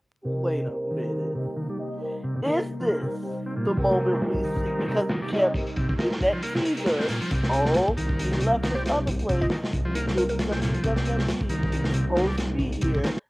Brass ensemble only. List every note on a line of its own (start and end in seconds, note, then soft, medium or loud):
0.24 0.66 C4 medium
0.24 0.66 D#4 medium
0.24 0.66 G4 medium
0.24 0.66 A#4 medium
0.68 1.32 C4 medium
0.68 1.32 D#4 medium
0.68 1.32 G4 medium
0.68 1.32 A#4 loud
1.34 1.54 C4 medium
1.34 1.54 D#4 medium
1.34 1.54 G4 medium
1.34 1.54 A#4 medium
1.78 1.98 C4 medium
1.78 1.98 D#4 medium
1.78 1.98 G4 medium
1.78 1.98 D#5 loud
2.01 2.14 C4 medium
2.01 2.14 D#4 medium
2.01 2.14 G4 medium
2.01 2.14 A#4 medium
2.45 2.58 C4 medium
2.45 2.58 D#4 medium
2.45 2.58 G4 medium
2.45 2.58 A#4 medium
3.01 3.12 C4 medium
3.01 3.12 D#4 medium
3.01 3.12 G4 medium
3.01 3.12 A#4 medium
3.23 3.34 C4 medium
3.23 3.34 D#4 medium
3.23 3.34 G4 medium
3.23 3.34 C5 medium
3.77 4.19 C4 medium
3.77 4.19 D#4 medium
3.77 4.19 G4 medium
3.77 4.19 A#4 loud
4.21 4.85 C4 loud
4.21 4.85 D#4 medium
4.21 4.85 G4 medium
4.21 4.85 A#4 loud
4.88 5.07 C4 medium
4.88 5.07 D#4 medium
4.88 5.07 G4 medium
4.88 5.07 A#4 medium
5.32 5.51 C4 medium
5.32 5.51 D#4 medium
5.32 5.51 G4 medium
5.32 5.51 D#5 loud
5.54 5.67 C4 medium
5.54 5.67 D#4 medium
5.54 5.67 G4 medium
5.54 5.67 A#4 medium
5.98 6.11 C4 medium
5.98 6.11 D#4 medium
5.98 6.11 G4 medium
5.98 6.11 A#4 medium
6.54 6.65 C4 medium
6.54 6.65 D#4 medium
6.54 6.65 G4 medium
6.54 6.65 A#4 medium
6.76 6.87 C4 medium
6.76 6.87 D#4 medium
6.76 6.87 G4 medium
6.76 6.87 A#4 medium